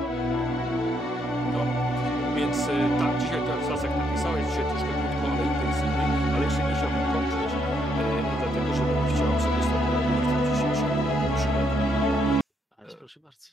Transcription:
0.00 0.11 C#3 medium
0.00 0.11 C#4 medium
0.00 0.98 E4 medium
0.00 0.10 E5 medium
0.10 3.79 B1 medium
0.10 3.79 B2 medium
0.10 0.31 B3 medium
0.10 3.78 F#5 medium
0.33 0.56 D4 medium
0.54 0.78 F#4 medium
0.78 1.02 A4 medium
1.00 4.73 D4 medium
1.00 1.25 F#4 medium
1.24 1.48 D4 medium
1.47 1.72 B3 medium
1.69 1.95 D4 medium
1.93 2.17 F#4 medium
2.19 2.44 A4 medium
2.43 2.68 F#4 medium
2.65 2.90 D4 medium
2.89 3.14 B3 medium
3.13 3.37 D4 medium
3.34 3.58 F#4 medium
3.57 3.81 A4 medium
3.79 7.45 D2 medium
3.79 7.46 D2 medium
3.79 4.01 C#4 medium
3.79 7.45 F#5 medium
4.00 4.25 D4 medium
4.22 4.48 F#4 medium
4.46 4.71 A4 medium
4.69 8.43 C#4 medium
4.69 4.94 F#4 medium
4.93 5.18 D4 medium
5.17 5.42 C#4 medium
5.42 5.66 D4 medium
5.65 5.88 F#4 medium
5.91 6.14 A4 medium
6.12 6.36 F#4 medium
6.36 6.59 D4 medium
6.61 6.83 C#4 medium
6.83 7.05 D4 medium
7.05 7.27 F#4 medium
7.29 7.51 A4 medium
7.48 11.26 D2 medium
7.48 11.26 D2 loud
7.48 7.71 B3 medium
7.48 12.41 E5 medium
7.72 7.96 D4 medium
7.96 8.20 E4 medium
8.23 8.45 G#4 medium
8.42 11.29 B3 loud
8.46 8.68 E4 medium
8.68 8.91 D4 medium
8.91 9.15 B3 medium
9.15 9.39 D4 medium
9.39 9.62 E4 medium
9.63 9.87 G#4 medium
9.87 10.11 E4 medium
10.11 10.35 D4 medium
10.37 10.60 B3 medium
10.60 10.83 D4 medium
10.83 11.06 E4 medium
11.07 11.31 G#4 medium
11.29 12.41 C#2 loud
11.29 12.41 C#2 medium
11.29 11.53 A3 medium
11.29 12.41 C#4 medium
11.55 11.78 C#4 medium
11.79 12.02 E4 medium
12.02 12.25 A4 medium
12.26 12.41 E4 medium

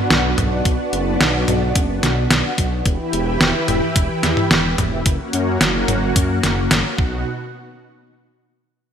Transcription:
0.00 2.82 B3 medium
0.00 2.82 D4 medium
0.00 2.82 F#4 medium
0.10 0.35 B1 medium
0.10 snare loud
0.10 closed hi-hat medium
0.38 0.62 B1 loud
0.38 kick medium
0.38 closed hi-hat medium
0.38 mid tom loud
0.65 0.78 B1 medium
0.65 kick loud
0.65 closed hi-hat medium
0.93 1.17 F#1 loud
0.93 closed hi-hat medium
1.21 1.45 B1 medium
1.21 snare loud
1.21 closed hi-hat medium
1.48 1.73 B1 medium
1.48 closed hi-hat medium
1.48 mid tom medium
1.75 2.00 F#1 loud
1.75 kick loud
1.75 closed hi-hat medium
2.03 2.27 B1 loud
2.03 snare medium
2.03 closed hi-hat medium
2.31 2.43 B1 medium
2.31 snare loud
2.31 closed hi-hat medium
2.58 2.82 B1 medium
2.58 kick loud
2.58 closed hi-hat medium
2.86 2.98 E1 loud
2.86 5.04 E3 medium
2.86 5.04 E4 medium
2.86 5.04 G4 medium
2.86 5.04 B4 loud
2.86 kick loud
2.86 closed hi-hat medium
3.13 3.38 E1 medium
3.13 closed hi-hat medium
3.41 3.53 E1 medium
3.41 snare loud
3.41 closed hi-hat medium
3.68 3.81 E1 medium
3.68 closed hi-hat medium
3.68 mid tom medium
3.96 4.08 E1 medium
3.96 kick loud
3.96 closed hi-hat medium
4.23 4.36 E2 medium
4.23 snare medium
4.23 closed hi-hat medium
4.37 mid tom medium
4.51 4.75 E1 loud
4.51 snare loud
4.51 closed hi-hat medium
4.78 5.03 E1 loud
4.78 kick medium
4.78 closed hi-hat medium
4.78 mid tom medium
5.05 5.18 F#1 medium
5.05 6.96 A#3 medium
5.05 6.96 C#4 medium
5.05 6.96 F#4 medium
5.05 kick loud
5.05 closed hi-hat medium
5.33 5.58 F#2 loud
5.33 closed hi-hat medium
5.61 5.85 F#1 medium
5.61 snare loud
5.61 closed hi-hat medium
5.88 6.13 F#1 medium
5.88 closed hi-hat medium
5.88 mid tom medium
6.16 6.40 F#2 loud
6.16 kick loud
6.16 closed hi-hat loud
6.43 6.68 F#1 loud
6.43 snare medium
6.43 closed hi-hat medium
6.71 6.83 F#1 loud
6.71 snare loud
6.71 closed hi-hat medium
6.98 7.24 B1 loud
6.98 7.24 B2 medium
6.98 7.24 B3 medium
6.98 7.24 D#4 medium
6.98 7.24 F#4 medium
6.98 kick loud

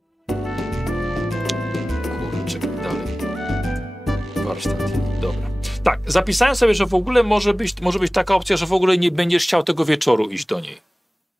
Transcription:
0.28 0.69 G1 medium
0.28 0.49 A3 loud
0.28 0.50 B3 medium
0.28 0.50 D4 medium
0.28 0.50 F#4 loud
0.28 high bongo medium
0.28 high conga soft
0.28 long guiro medium
0.28 maracas medium
0.44 0.90 D3 medium
0.44 0.90 A4 loud
0.44 high bongo soft
0.44 high conga soft
0.44 maracas soft
0.58 0.79 A3 medium
0.58 0.79 B3 medium
0.58 0.79 D4 medium
0.58 0.79 F#4 medium
0.58 high bongo medium
0.58 high conga medium
0.58 short guiro medium
0.58 maracas soft
0.72 1.13 E1 medium
0.72 high bongo soft
0.72 high conga soft
0.72 short guiro medium
0.72 maracas medium
0.86 1.31 F3 medium
0.86 1.07 G#3 medium
0.86 1.07 B3 medium
0.86 1.07 D4 medium
0.86 1.07 F4 medium
0.86 1.32 D5 loud
0.86 high bongo medium
0.86 high conga soft
0.86 long guiro medium
0.86 maracas medium
1.02 high conga soft
1.02 maracas soft
1.16 1.83 A1 medium
1.16 1.37 G#3 medium
1.16 1.37 B3 medium
1.16 1.37 D4 medium
1.16 1.37 F4 medium
1.16 high bongo soft
1.16 low bongo medium
1.16 high conga medium
1.16 short guiro medium
1.16 maracas soft
1.31 1.92 E3 medium
1.31 1.92 C5 medium
1.31 high bongo soft
1.31 high conga medium
1.31 short guiro medium
1.31 maracas medium
1.45 1.66 G3 medium
1.45 1.66 B3 medium
1.45 1.66 C4 medium
1.45 1.66 E4 loud
1.45 high bongo medium
1.45 long guiro medium
1.45 maracas medium
1.60 high bongo soft
1.60 high conga soft
1.60 maracas soft
1.74 1.95 G3 medium
1.74 1.95 B3 medium
1.74 1.95 C4 medium
1.74 1.95 E4 medium
1.74 high bongo medium
1.74 high conga medium
1.74 short guiro medium
1.74 maracas soft
1.89 2.16 D2 medium
1.89 2.48 D3 medium
1.89 2.48 B4 medium
1.89 high bongo soft
1.89 short guiro medium
1.89 maracas medium
2.04 2.24 F#3 medium
2.04 2.24 B3 medium
2.04 2.24 C4 medium
2.04 2.24 E4 medium
2.04 high bongo medium
2.04 high conga soft
2.04 long guiro medium
2.04 maracas medium
2.17 2.31 A1 medium
2.17 high conga soft
2.17 maracas soft
2.32 3.00 G1 medium
2.32 2.53 F#3 medium
2.32 2.53 B3 medium
2.32 2.53 C4 medium
2.32 2.53 E4 loud
2.32 high bongo soft
2.32 low bongo medium
2.32 high conga medium
2.32 short guiro medium
2.32 maracas soft
2.47 high bongo soft
2.47 high conga medium
2.47 short guiro medium
2.47 maracas medium
2.61 2.82 F#3 loud
2.61 2.83 A3 medium
2.61 2.83 B3 medium
2.61 2.83 D4 loud
2.61 high bongo medium
2.61 high conga soft
2.61 long guiro medium
2.61 maracas medium
2.76 3.04 D3 medium
2.76 3.04 A4 medium
2.76 high bongo soft
2.76 high conga soft
2.76 maracas soft
2.90 3.11 F#3 medium
2.90 3.11 A3 medium
2.90 3.11 B3 medium
2.90 3.12 D4 medium
2.90 high bongo medium
2.90 high conga medium
2.90 short guiro medium
2.90 maracas soft
3.05 3.46 D2 medium
3.05 high bongo soft
3.05 high conga soft
3.05 short guiro medium
3.05 maracas medium
3.19 3.37 F#3 medium
3.19 3.41 F#3 medium
3.19 3.41 A3 medium
3.19 3.41 B3 medium
3.19 3.41 D4 medium
3.19 3.37 D5 loud
3.19 high bongo medium
3.19 high conga soft
3.19 long guiro medium
3.19 maracas medium
3.35 3.63 A3 medium
3.35 3.63 F#5 loud
3.35 high conga soft
3.35 maracas soft
3.49 3.76 G1 medium
3.49 3.70 F#3 medium
3.49 3.70 A3 medium
3.49 3.70 B3 medium
3.49 3.70 D4 medium
3.49 high bongo soft
3.49 low bongo medium
3.49 high conga medium
3.49 short guiro medium
3.49 maracas soft
3.63 3.77 B3 medium
3.63 3.77 G5 loud
3.63 high bongo soft
3.63 high conga medium
3.63 short guiro medium
3.63 maracas medium
4.06 4.18 G1 loud
4.06 4.14 G3 medium
4.06 4.17 G3 medium
4.06 4.17 B3 medium
4.06 4.16 D4 medium
4.06 4.15 D5 loud
4.06 low bongo medium
4.06 high conga loud
4.06 long guiro loud
4.06 maracas medium
4.36 4.47 G1 medium
4.36 4.45 G3 medium
4.36 4.43 G3 medium
4.36 4.45 B3 medium
4.36 4.46 D4 medium
4.36 4.43 D5 medium
4.36 low bongo loud
4.36 high conga medium
4.36 long guiro loud
4.36 maracas loud
4.65 4.76 G1 medium
4.65 4.74 G3 medium
4.65 4.73 G3 medium
4.65 4.74 B3 medium
4.65 4.74 D4 medium
4.65 4.72 D5 medium
4.65 low bongo loud
4.65 high conga medium
4.65 long guiro medium
4.65 maracas loud
4.79 4.90 G1 medium
4.79 4.89 G3 medium
4.79 4.87 G3 medium
4.79 4.89 B3 medium
4.79 4.89 D4 medium
4.79 4.87 D5 medium
4.79 low bongo loud
4.79 high conga medium
4.79 long guiro loud
4.79 maracas loud
4.93 8.72 G1 medium
4.93 8.71 F#3 medium
4.93 8.72 A3 medium
4.93 8.73 B3 medium
4.93 8.73 D4 medium
4.93 low bongo medium
4.93 low conga medium
4.93 long guiro medium
4.93 maracas medium

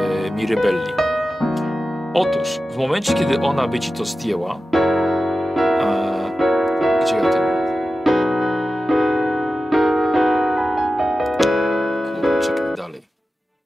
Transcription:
0.00 1.42 G#2 soft
0.00 1.40 D#3 soft
0.00 1.42 B3 soft
0.00 0.53 D#5 medium
0.00 1.42 F#5 medium
0.56 1.00 B4 medium
0.98 2.20 D#5 medium
1.40 3.03 D#3 soft
1.40 3.03 F#3 soft
1.40 3.04 A#3 soft
2.23 3.06 C#5 medium
3.07 4.28 F#2 soft
3.07 4.29 E3 soft
3.07 4.29 A#3 soft
3.07 4.28 C#5 medium
4.73 8.03 F#2 medium
4.73 8.03 C#3 medium
4.73 5.53 E4 medium
4.73 5.53 F#4 medium
4.73 5.53 A#4 medium
4.73 5.54 C#5 loud
5.56 6.36 E4 medium
5.56 6.36 F#4 medium
5.56 6.37 A#4 medium
5.56 6.37 E5 medium
6.39 6.79 E4 medium
6.39 6.80 F#4 medium
6.39 6.80 A#4 medium
6.39 6.80 C#5 medium
6.81 7.21 E4 medium
6.81 7.21 F#4 medium
6.81 7.22 A#4 medium
6.81 7.22 E5 medium
7.22 8.02 E4 medium
7.22 8.03 F#4 medium
7.22 8.03 A#4 medium
7.22 8.03 C#5 medium
8.06 11.36 B2 medium
8.06 11.36 F#3 medium
8.06 8.86 D#4 medium
8.06 8.86 F#4 medium
8.06 8.86 G#4 medium
8.06 8.87 B4 loud
8.89 9.69 D#4 medium
8.89 9.69 F#4 medium
8.89 9.70 G#4 medium
8.89 9.70 B4 medium
9.72 10.13 D#4 medium
9.72 10.13 F#4 medium
9.72 10.13 G#4 medium
9.72 10.14 A#4 medium
10.14 10.54 D#4 medium
10.14 10.55 F#4 medium
10.14 10.55 G#4 medium
10.14 10.55 B4 medium
10.57 10.76 G#5 soft
10.57 10.77 B5 medium
10.78 10.98 G#5 medium
10.99 11.18 D#5 medium
10.99 11.18 F#5 medium
11.20 11.39 B4 soft
11.20 11.59 D#5 medium
11.39 12.76 C#3 medium
11.39 12.76 G#3 medium
11.39 12.19 C#4 medium
11.39 12.19 E4 medium
11.39 12.19 G#4 medium
11.39 12.20 B4 loud
12.22 12.76 C#4 medium
12.22 12.76 E4 medium
12.22 12.76 G#4 medium
12.22 12.76 B4 medium

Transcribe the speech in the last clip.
Mirybelli. Otóż, w momencie, kiedy ona by ci to zdjęła, e, gdzie ja to mam? Kurde, czekaj, dalej.